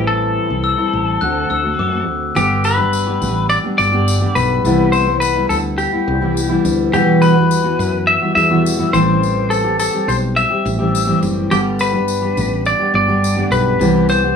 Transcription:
Already playing: A1 A2 E3 G3 C4 E4
0.07 A4
0.49 C2 G3 C4 E4
0.64 E6
0.78 G3 C4 E4
0.93 A1
1.20 D2 D3 A3 C4 F#4 F#6
1.50 D2 E6
1.63 A3 C4 F#4
1.79 F#2 D6
1.92 A3 C4 F#4
2.08 D2
2.35 G1 G2 D3 G3 B3 D4 G4, tambourine
2.64 B4, tambourine
2.78 G3 B3 D4 G4
2.93 tambourine
3.07 G3 B3 D4 G4
3.21 A1, tambourine
3.49 D5, tambourine
3.64 G3 B3 D4 G4
3.78 G1 D5, tambourine
3.93 G2 D3 G3 B3 D4 G4
4.08 tambourine
4.21 G2 D3 G3 B3 D4 G4
4.35 B1 B4, tambourine
4.64 C2 C3 E3 G3 B3 E4, tambourine
4.92 C5, tambourine
5.07 G3 B3 E4
5.20 B4, tambourine
5.35 G3 B3 E4
5.49 D2 A4, tambourine
5.78 G4, tambourine
5.93 G3 B3 E4
6.08 C2
6.21 C3 E3 G3 B3 E4
6.37 tambourine
6.49 C3 E3 G3 B3 E4
6.65 D2, tambourine
6.92 E2 B2 E3 G3 B3 F#4 G4, tambourine
7.22 B4, tambourine
7.36 E3 G3 B3 F#4
7.51 tambourine
7.64 E3 B3 F#4
7.79 F#2, tambourine
8.07 E5
8.21 E3 G3 B3 F#4
8.35 E2 E5, tambourine
8.50 E2 B2 E3 G3 B3 F#4
8.66 tambourine
8.79 E2 B2 E3 G3 B3 F#4
8.93 A1 A2 E3 G3 C4 G4 C5, tambourine
9.23 tambourine
9.50 A4, tambourine
9.64 G3 C4 G4
9.79 A4, tambourine
9.92 G3 C4 G4
10.08 B1 C5, tambourine
10.36 E5, tambourine
10.50 G3 C4 G4
10.65 A1, tambourine
10.79 A2 E3 G3 C4 G4
10.95 tambourine
11.07 A2 E3 G3 C4 G4
11.22 F#1, tambourine
11.51 G1 G2 D3 G3 B3 D4 G4, tambourine
11.79 B4, tambourine
11.93 G3 B3 D4 G4
12.08 tambourine
12.22 G3 B3 D4 G4
12.37 A1, tambourine
12.65 D5, tambourine
12.79 G3 B3 D4 G4
12.94 G1 D5
13.08 G2 D3 G3 B3 D4 G4
13.24 tambourine
13.37 G2 D3 G3 B3 D4 G4
13.51 B1 B4, tambourine
13.79 C2 C3 E3 G3 B3 G4, tambourine
14.09 C5, tambourine
14.23 G3 B3 G4

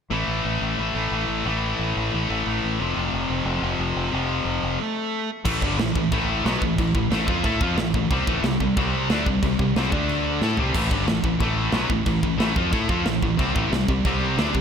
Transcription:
0.11 A1 A2 E3 A3
0.28 A1
0.45 A1
0.62 A1
0.78 A1 A2 E3 A3
0.95 A1 A2 E3 A3
1.12 A1 A2 E3 A3
1.28 A1
1.45 A1 A2 E3 A3
1.79 A1
1.97 A1
2.12 A1 A2 E3 A3
2.30 A1 A2 E3 A3
2.46 A1 A2 E3 A3
2.64 A1
2.79 F1 F2 C3 F3
2.97 F1
3.13 F1
3.30 F1
3.45 F1 F2 C3 F3
3.62 F1 F2 C3 F3
3.79 F1 F2 C3 F3
3.96 F1
4.13 F1 F2 C3 F3
4.45 F1
4.63 F1
5.45 A1 A2 E3 A3, kick, crash, china
5.62 G1 G2 D3 G3, kick
5.79 A1 A2 E3, snare, china
5.96 A1 A2 E3, kick
6.12 A1 A2 E3 A3, kick, china
6.46 B1 B2 F#3 B3, snare, china
6.61 A1 A2 E3, kick
6.78 A1 A2 E3, kick, china
6.94 A1 A2 E3, kick
7.11 A1 A2 E3 A3, snare, china
7.28 F2 F3 C4 F4, kick
7.43 A2 A3 E4 A4, kick, china
7.61 F2 F3 C4 F4, kick
7.77 A1 A2 E3, snare, china
7.94 A1 A2 E3, kick
8.11 C2 C3 G3 C4, kick, china
8.27 A1 A2 E3 A3, kick
8.43 C2 C3 G3, snare, china
8.60 C2 C3 G3, kick
8.77 C2 C3 G3 C4, kick, china
9.10 D2 D3 A3 D4, snare, china
9.26 C2 C3 G3, kick
9.42 C2 C3 G3, kick, china
9.59 C2 C3 G3, kick
9.76 C2 C3 G3 C4, snare, china
9.92 D2 D3 A3 D4, kick
10.09 china
10.41 A2 A3 E4 A4, snare
10.57 C2 C3 G3 C4, floor tom
10.75 A1 A2 E3 A3, kick, china, splash, crash
10.91 G1 G2 D3 G3, kick
11.08 A1 A2 E3, snare, china
11.23 A1 A2 E3, kick
11.40 A1 A2 E3 A3, kick, china
11.72 B1 B2 F#3 B3, snare, china
11.89 A1 A2 E3, kick
12.06 A1 A2 E3, kick, china
12.23 A1 A2 E3, kick
12.40 A1 A2 E3 A3, snare, china
12.56 F2 F3 C4 F4, kick
12.73 A2 A3 E4 A4, kick, china
12.89 F2 F3 C4 F4, kick
13.06 A1 A2 E3, snare, china
13.22 A1 A2 E3, kick
13.39 C2 C3 G3 C4, kick, china
13.56 A1 A2 E3 A3, kick
13.72 C2 C3 G3, snare, china
13.88 C2 C3 G3, kick
14.05 C2 C3 G3 C4, kick, china
14.38 D2 D3 A3 D4, snare, china
14.54 C2 C3 G3, kick

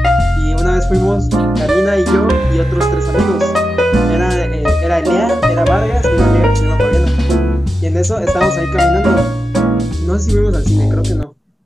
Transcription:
Already playing: B1
0.05 F5, open hi-hat
0.18 F1, open hi-hat
0.58 closed hi-hat
0.82 open hi-hat
0.94 A#1, open hi-hat
1.18 kick
1.31 G#3 C4 D4 F4, closed hi-hat
1.55 snare, open hi-hat
1.68 D#2 D5, open hi-hat
2.06 G3 A#3 D4 F4, snare, closed hi-hat
2.29 C5, kick, ride
2.43 C2
2.80 G#4, closed hi-hat
3.05 open hi-hat
3.14 F2 G#3 B3 B4
3.19 D#4 G4, open hi-hat
3.41 C#5
3.55 D#5, closed hi-hat
3.78 B4, open hi-hat
3.92 A#1 G#3 B3 D4 F4, open hi-hat
4.30 closed hi-hat
4.65 D#2 D#5, open hi-hat
5.05 F#3 A#3 C#4 F4, closed hi-hat
5.29 C#5, open hi-hat
5.42 A#1 D#5, open hi-hat
5.57 C5
5.66 C#5, kick, ride
5.92 C#2
6.03 A1 B4, kick, open hi-hat
6.17 G#1 F#3 A#3 B3 D#4, open hi-hat
6.44 A#4
6.55 closed hi-hat
6.78 G#2 B4, open hi-hat
6.91 C#2, open hi-hat
7.06 snare
7.18 snare
7.29 F3 A3 B3 E4, closed hi-hat
7.66 F#2, open hi-hat
8.04 closed hi-hat
8.16 G#2
8.27 F2 C#5, open hi-hat
8.41 C#2 D#5, open hi-hat
8.78 F5, closed hi-hat
9.03 F2 E3 G#3 A#3 C#4, open hi-hat
9.16 A#1 C#5, open hi-hat
9.55 E3 G#3 A#3 C#4 C#5, closed hi-hat
9.80 open hi-hat
9.91 D#2, open hi-hat
10.28 G1, closed hi-hat
10.53 open hi-hat
10.66 G#1, open hi-hat
11.04 closed hi-hat

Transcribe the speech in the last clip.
Y una vez fuimos Karina y yo y otros tres amigos. Era, eh, era Elian, era Vargas y una amiga que se llama Fabiana. Y en eso estábamos ahí caminando. No sé si fuimos al cine, creo que no.